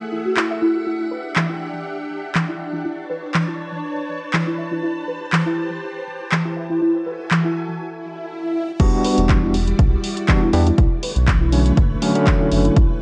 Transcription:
Already playing: A3 G#4 E5 F#5
0.12 E4
0.25 F#4
0.37 E4, clap
0.50 E5
0.62 E4
0.75 F#4
0.86 D4 E4 G4
1.11 B4
1.36 E3, clap
1.49 E4
2.35 E3, clap
2.48 E4
2.60 E5
2.73 E4
2.85 E4 B4 C#5 A5
3.10 B4
3.34 E3, clap
3.48 E4
4.33 E3, clap
4.47 E4
4.58 E5
4.71 E4
4.83 E4 G4 C5
5.08 B4
5.33 E3, clap
5.46 E4
6.32 E3, clap
6.45 E4
6.57 E5
6.70 E4
6.81 E4 F#4 A4 E5 G#5
7.06 B4
7.31 E3, clap
7.44 E4
7.81 swell
8.80 E1 G3 B3 D4 E4 F#4 D5, kick, closed hi-hat, crash
9.04 B4, open hi-hat
9.18 E1, closed hi-hat
9.29 E3, kick, clap, closed hi-hat
9.43 E4
9.54 open hi-hat
9.67 closed hi-hat
9.79 B1, kick, closed hi-hat
10.04 open hi-hat
10.17 closed hi-hat
10.28 E3 G3 B3 D4 F#4, kick, clap, closed hi-hat
10.42 E4
10.53 E2 G3 B3 D4 G4 E5, open hi-hat
10.67 E4, closed hi-hat
10.78 B1 D3 A3 B4 C#5, kick, closed hi-hat
11.03 B4, open hi-hat
11.16 B1, closed hi-hat
11.28 E3, kick, clap, closed hi-hat
11.41 E4
11.52 D3 F#3 A3 C#4, open hi-hat
11.66 closed hi-hat
11.77 F#1, kick, closed hi-hat
12.02 D3 F#3 A3 C#4, open hi-hat
12.15 D3 F#3 A3 C#4, closed hi-hat
12.27 E3, kick, clap, closed hi-hat
12.40 E4
12.52 F#1 E5, open hi-hat
12.65 E4, closed hi-hat
12.76 A1 C4 G4, kick, closed hi-hat

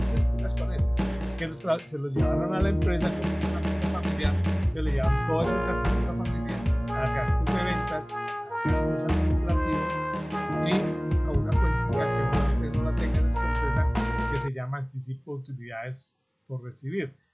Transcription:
Already playing: A#1 A#2 A#3 G#4 C#5
0.00 snare
0.17 kick, closed hi-hat
0.39 closed hi-hat
0.57 closed hi-hat
0.79 kick
0.98 snare, closed hi-hat
1.21 snare
1.39 closed hi-hat
1.60 closed hi-hat
1.79 closed hi-hat
2.16 D#3 A#3, kick, closed hi-hat
2.20 F4 D#5
2.60 D#2, closed hi-hat
2.82 kick, closed hi-hat
3.01 D#2, snare, closed hi-hat
3.22 snare, closed hi-hat
3.41 snare, closed hi-hat
3.63 snare, closed hi-hat
3.82 snare, closed hi-hat
4.03 snare, closed hi-hat
4.22 F2, snare, closed hi-hat
4.44 snare, closed hi-hat
4.63 A#1, kick, closed hi-hat
4.86 snare
5.03 A#1 G#4, kick, closed hi-hat
5.40 A#2 A#3 F4
5.44 G#4 C#5, closed hi-hat
5.85 A#1, snare, closed hi-hat, darbuka tek
6.25 A#1, closed hi-hat
6.49 snare
6.66 kick, closed hi-hat
6.88 G#4, closed hi-hat
7.06 closed hi-hat
7.28 kick
7.47 G#4, snare, closed hi-hat, darbuka tek
7.70 snare
7.88 closed hi-hat
8.09 G#4, closed hi-hat
8.28 closed hi-hat
8.50 A#4
8.65 D#3 A#3, kick, closed hi-hat
8.70 F4 D#5
9.09 D#2, snare, closed hi-hat, darbuka tek
9.31 kick
9.49 D#2 C5, kick, closed hi-hat
9.73 snare
9.90 closed hi-hat
10.14 snare
10.30 G#4, snare, closed hi-hat
10.49 D#3 A#3, closed hi-hat
10.53 F4 D#5
10.71 snare, closed hi-hat, darbuka tek
11.11 A#1, kick, closed hi-hat
11.34 G#2
11.52 A#1 A#4, kick, closed hi-hat
11.89 A#2 A#3, closed hi-hat
11.93 G#4 C#5
12.33 A#1, snare, closed hi-hat, darbuka tek
12.74 A#1, closed hi-hat
12.97 snare
13.14 kick, closed hi-hat
13.35 A#4, closed hi-hat
13.55 closed hi-hat
13.76 kick
13.95 A#4, snare, closed hi-hat, darbuka tek
14.19 snare
14.36 closed hi-hat

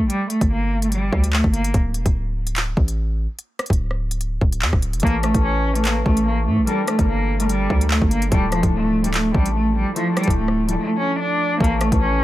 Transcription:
0.00 A1
0.10 G3, closed hi-hat
0.30 A3, closed hi-hat
0.41 G1, kick, closed hi-hat
0.51 A#3
0.82 A3, closed hi-hat
0.92 G3, closed hi-hat
1.13 D2, kick
1.24 closed hi-hat
1.33 A3, clap
1.44 G1, kick
1.54 A#3, closed hi-hat
1.64 closed hi-hat
1.74 D1, kick, closed hi-hat
1.94 E1, closed hi-hat
2.06 D1, kick, closed hi-hat
2.47 closed hi-hat
2.56 clap, closed hi-hat
2.77 A1, kick
2.88 closed hi-hat
3.39 closed hi-hat
3.59 cross-stick, closed hi-hat
3.66 closed hi-hat
3.70 D1, kick, closed hi-hat
3.91 cross-stick
4.11 closed hi-hat
4.21 closed hi-hat
4.41 D1, kick
4.52 closed hi-hat
4.62 F2, clap
4.73 D1, kick, cross-stick
4.82 closed hi-hat
4.93 F1, closed hi-hat
5.00 A1 E3 A3 A#3 C#4 A4, kick, closed hi-hat
5.04 C#5, closed hi-hat
5.23 A3, cross-stick, closed hi-hat
5.33 A1 E3 A3 C#4 A4 C#5, kick, closed hi-hat
5.44 C#4
5.74 E3 A3 C#4 A4 C#5, closed hi-hat
5.85 A#3, clap, closed hi-hat
6.04 A1 E3 A3 C#4 A4 C#5, kick
6.17 closed hi-hat
6.26 A#3
6.47 A2 A3
6.58 A1
6.66 G3 A#3 D4 A4 A#4, closed hi-hat
6.87 A3, cross-stick, closed hi-hat
6.98 G1 G3 A#3 D4 A4 A#4, kick, closed hi-hat
7.08 A#3
7.39 G3 A3 A#3 D4 A4 A#4, closed hi-hat
7.49 G3, closed hi-hat
7.70 D2, kick
7.81 closed hi-hat
7.91 A3, clap
8.02 G1, kick
8.11 A#3, closed hi-hat
8.22 closed hi-hat
8.31 D1 F3 G3 A3 D4 E4 A4, kick, closed hi-hat
8.52 E1 F3, cross-stick, closed hi-hat
8.62 D1 F3 A3 D4 E4 A4, kick, closed hi-hat
8.73 A3
9.03 F3 G3 A3 D4 E4 A4, closed hi-hat
9.14 A3, clap, closed hi-hat
9.33 A1 F3 G3 A3 D4 E4 A4, kick
9.46 closed hi-hat
9.55 A3
9.76 G3
9.95 F3 A3 D4 E4 A4, closed hi-hat
10.17 G3, cross-stick, closed hi-hat
10.24 F3 A3, closed hi-hat
10.28 D1 D4 E4 G4, kick, closed hi-hat
10.37 A3
10.48 cross-stick
10.67 F3 G3 A3 D4 E4 A4, closed hi-hat
10.78 A3
10.99 C#4
11.19 D4
11.59 A1 E3 A3 A#3 C#4 A4 C#5, kick
11.64 closed hi-hat
11.81 A3, cross-stick, closed hi-hat
11.91 A1 E3 A3 C#4 A4 C#5, kick, closed hi-hat
12.02 C#4

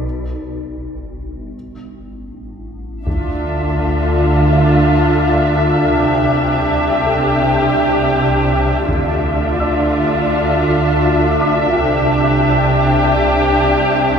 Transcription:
3.06 D2 D3 D4 F4 A4 E5, taiko
4.52 E5
5.98 C2 C3 G4 D5
7.05 A4 A5
8.87 D2 D3 D4 F4 E5, taiko
9.60 D5 E6
11.41 D6
11.75 C2 C3 G4 D5

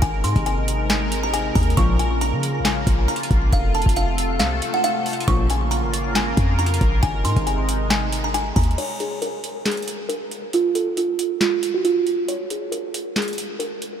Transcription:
0.02 G#1 C3 G#3 D#4 A#4 G#5, kick, closed hi-hat
0.24 G#2 C6, closed hi-hat
0.36 G#1, kick, closed hi-hat
0.46 G#5, closed hi-hat
0.68 closed hi-hat
0.90 G#5, snare, clap, closed hi-hat
1.12 closed hi-hat
1.23 A#5
1.34 G#5, closed hi-hat
1.55 D#2 A#5, kick, closed hi-hat, open hi-hat
1.63 closed hi-hat
1.70 closed hi-hat
1.77 A#1 C#2 A#2 C#3 F3 A#3 F4 C#6, kick, closed hi-hat
1.99 G#5, closed hi-hat
2.21 A#5, closed hi-hat
2.33 C#3
2.43 closed hi-hat
2.60 A#1
2.65 G#5, snare, clap, closed hi-hat
2.87 A#1, kick, closed hi-hat
3.08 A#5, closed hi-hat
3.16 closed hi-hat
3.23 closed hi-hat
3.31 A#1, kick, closed hi-hat
3.53 F1 C3 A3 A4 F5, kick, closed hi-hat
3.74 A5, closed hi-hat
3.82 closed hi-hat
3.86 F1, kick, closed hi-hat
3.96 F5, closed hi-hat
4.18 closed hi-hat
4.39 C2 F5, snare, clap, closed hi-hat
4.62 closed hi-hat
4.74 F#5
4.84 F5, closed hi-hat
5.06 closed hi-hat, open hi-hat
5.13 closed hi-hat
5.20 closed hi-hat
5.28 A#1 C#2 A#2 C#3 F3 A#3 F4 A#4 C#6, kick, closed hi-hat
5.50 G#5, closed hi-hat
5.71 A#5, closed hi-hat
5.83 G#1
5.94 closed hi-hat
6.15 G#5, snare, clap, closed hi-hat
6.37 F2, kick, closed hi-hat
6.59 A#5, closed hi-hat
6.66 closed hi-hat
6.74 closed hi-hat
6.81 A#1, kick, closed hi-hat
7.03 G#1 C3 G#3 D#4 G#5, kick, closed hi-hat
7.25 G#2 C6, closed hi-hat
7.36 G#1, kick, closed hi-hat
7.47 G#5, closed hi-hat
7.69 closed hi-hat
7.90 G#5, snare, clap, closed hi-hat
8.12 closed hi-hat
8.24 A#5
8.34 G#5, closed hi-hat
8.56 D#2 A#5, kick, closed hi-hat, open hi-hat
8.64 closed hi-hat
8.71 closed hi-hat
8.78 C#5, closed hi-hat, crash
9.00 G#4, closed hi-hat
9.22 A#4, closed hi-hat
9.44 closed hi-hat
9.66 G#4, snare, clap, closed hi-hat
9.71 closed hi-hat
9.77 closed hi-hat
9.82 closed hi-hat
9.88 closed hi-hat
10.09 A#4, closed hi-hat
10.31 closed hi-hat
10.53 F4, closed hi-hat
10.75 A4, closed hi-hat
10.97 F4, closed hi-hat
11.19 closed hi-hat
11.40 F4, snare, clap, closed hi-hat
11.63 closed hi-hat
11.74 F#4
11.85 F4, closed hi-hat
12.07 closed hi-hat
12.28 C#5, closed hi-hat
12.50 G#4, closed hi-hat
12.72 A#4, closed hi-hat
12.94 closed hi-hat
13.16 G#4, snare, clap, closed hi-hat
13.22 closed hi-hat
13.28 closed hi-hat
13.33 closed hi-hat
13.38 closed hi-hat
13.59 A#4, closed hi-hat
13.82 closed hi-hat

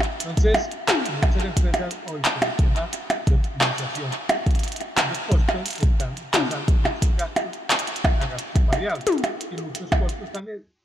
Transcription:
0.00 closed hi-hat, percussion blips
0.20 closed hi-hat
0.37 kick, closed hi-hat
0.54 closed hi-hat, percussion blips
0.71 closed hi-hat
0.89 clap, closed hi-hat, high tom
1.06 closed hi-hat
1.23 kick, closed hi-hat, percussion blips
1.40 closed hi-hat
1.57 kick, closed hi-hat
1.74 closed hi-hat, percussion blips
1.91 closed hi-hat
2.08 closed hi-hat
2.25 clap, closed hi-hat
2.42 closed hi-hat, percussion blips
2.59 kick, closed hi-hat
2.76 closed hi-hat
2.93 closed hi-hat
3.10 closed hi-hat, percussion blips
3.27 kick, closed hi-hat
3.44 closed hi-hat
3.61 clap, percussion blips
3.78 closed hi-hat
3.95 closed hi-hat
4.12 closed hi-hat
4.29 closed hi-hat, percussion blips
4.46 kick, closed hi-hat
4.51 closed hi-hat
4.55 closed hi-hat
4.59 closed hi-hat
4.63 closed hi-hat
4.68 closed hi-hat
4.72 closed hi-hat
4.76 closed hi-hat
4.81 closed hi-hat
4.98 clap, closed hi-hat, percussion blips
5.15 closed hi-hat
5.32 kick, closed hi-hat
5.49 closed hi-hat, percussion blips
5.66 closed hi-hat
5.68 closed hi-hat
5.71 closed hi-hat
5.73 closed hi-hat
5.76 closed hi-hat
5.78 closed hi-hat
5.80 kick, closed hi-hat
5.83 closed hi-hat
6.00 closed hi-hat
6.17 closed hi-hat
6.34 clap, closed hi-hat, high tom
6.51 closed hi-hat
6.68 kick, closed hi-hat
6.85 closed hi-hat, percussion blips
7.02 kick, closed hi-hat
7.19 closed hi-hat
7.36 closed hi-hat, percussion blips
7.53 closed hi-hat
7.70 clap, closed hi-hat
7.79 closed hi-hat
7.87 closed hi-hat
7.96 closed hi-hat
8.04 kick, closed hi-hat, percussion blips
8.22 closed hi-hat
8.39 closed hi-hat
8.56 kick, closed hi-hat
8.73 closed hi-hat, percussion blips
8.90 closed hi-hat
8.95 closed hi-hat
9.01 closed hi-hat
9.07 closed hi-hat, high tom
9.12 closed hi-hat
9.18 closed hi-hat
9.24 closed hi-hat, percussion blips
9.41 closed hi-hat
9.58 closed hi-hat
9.75 closed hi-hat
9.92 kick, closed hi-hat, percussion blips
10.09 closed hi-hat
10.35 closed hi-hat

